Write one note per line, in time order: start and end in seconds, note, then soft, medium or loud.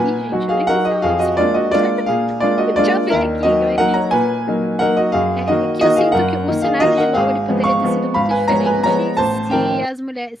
0.00 0.31 A#2 medium
0.00 0.46 B4 medium
0.00 0.49 G#5 medium
0.32 0.65 F#3 medium
0.32 0.65 D#4 medium
0.32 0.65 F#4 medium
0.49 0.67 G#4 medium
0.49 0.68 F5 medium
0.67 1.00 F#3 medium
0.67 1.00 D#4 medium
0.67 0.85 F#4 medium
0.67 0.85 A#4 medium
0.67 0.86 F#5 loud
0.85 1.02 F#4 medium
0.85 1.03 D#5 medium
1.02 1.37 F2 medium
1.02 1.19 G#4 medium
1.02 1.20 F5 loud
1.19 1.36 F#4 medium
1.19 1.37 D#5 medium
1.37 1.70 G#3 medium
1.37 1.71 A#3 medium
1.37 1.71 D4 medium
1.37 1.54 F4 medium
1.37 1.55 D5 medium
1.54 1.72 F#4 medium
1.54 1.73 D#5 medium
1.71 2.05 G#3 medium
1.71 2.05 A#3 medium
1.71 2.05 D4 medium
1.71 2.05 F4 medium
1.71 2.07 D5 loud
2.06 2.42 A#2 medium
2.06 2.40 G#4 medium
2.06 2.42 F5 loud
2.40 2.74 G#3 medium
2.40 2.75 A#3 medium
2.40 2.75 D4 medium
2.40 2.59 F4 medium
2.40 2.59 D5 medium
2.58 2.76 F#4 medium
2.58 2.77 D#5 medium
2.76 3.08 G#3 medium
2.76 3.09 A#3 medium
2.76 3.09 D4 medium
2.76 3.09 F4 medium
2.76 3.11 D5 medium
3.10 3.44 D#2 medium
3.10 3.42 D#4 medium
3.10 3.44 A#4 medium
3.43 3.75 F#3 medium
3.43 3.76 A#3 soft
3.43 3.76 D#4 medium
3.43 3.76 F#4 medium
3.43 3.78 D#5 medium
3.78 4.10 F#3 medium
3.78 4.10 A#3 medium
3.78 4.10 D#4 medium
3.78 3.95 A#4 medium
3.78 3.96 F#5 loud
3.94 4.11 C#5 medium
3.94 4.12 A#5 medium
4.11 4.45 A#2 medium
4.11 4.76 B4 medium
4.11 4.79 G#5 loud
4.47 4.78 F#3 medium
4.47 4.78 A#3 medium
4.47 4.78 D#4 medium
4.79 5.11 F#3 medium
4.79 5.11 A#3 medium
4.79 5.12 D#4 medium
4.79 4.96 A#4 medium
4.79 4.97 F#5 loud
4.97 5.13 F#4 medium
4.97 5.14 D#5 medium
5.12 5.47 F#2 medium
5.12 5.45 G#4 medium
5.12 5.47 F5 loud
5.48 5.80 D#3 medium
5.48 5.80 A#3 medium
5.48 5.80 D#4 medium
5.48 5.80 F#4 medium
5.48 5.80 D#5 medium
5.81 6.12 D#3 medium
5.81 6.12 A#3 medium
5.81 6.13 D#4 medium
5.81 5.98 F#4 medium
5.81 5.98 D#5 loud
5.96 6.13 G#4 medium
5.96 6.13 F5 medium
6.12 6.46 F#2 medium
6.12 6.60 A#4 medium
6.12 6.63 F#5 loud
6.48 6.79 D#3 medium
6.48 6.79 A#3 medium
6.48 6.79 D#4 medium
6.62 6.81 G#4 medium
6.62 6.81 F5 loud
6.80 7.12 D#3 medium
6.80 7.13 A#3 medium
6.80 7.13 D#4 medium
6.80 6.98 F#4 medium
6.80 6.98 D#5 loud
6.98 7.15 A#4 medium
6.98 7.15 F#5 medium
7.14 7.48 G#1 medium
7.14 7.62 G#4 medium
7.14 7.63 F5 loud
7.48 7.79 F3 medium
7.48 7.79 G#3 medium
7.48 7.79 B3 medium
7.64 8.12 F5 medium
7.64 8.15 C#6 loud
7.84 8.13 F3 medium
7.84 8.13 G#3 medium
7.84 8.13 B3 medium
8.14 8.49 G#1 medium
8.14 8.31 F5 medium
8.14 8.32 B5 medium
8.31 8.48 B4 medium
8.31 8.49 G#5 medium
8.48 8.81 F3 medium
8.48 8.81 G#3 medium
8.48 8.82 B3 medium
8.48 8.65 C#5 medium
8.48 8.66 A#5 loud
8.65 8.83 B4 medium
8.65 8.84 G#5 medium
8.83 9.16 F3 medium
8.83 9.16 G#3 medium
8.83 9.16 B3 medium
8.83 9.17 C#5 medium
8.83 9.18 A#5 loud
9.17 9.52 A1 medium
9.17 9.50 C5 medium
9.17 9.52 A5 loud
9.51 9.85 D#3 medium
9.51 9.84 F3 medium
9.51 9.85 C4 medium
9.51 9.85 A#4 medium
9.51 9.85 G5 medium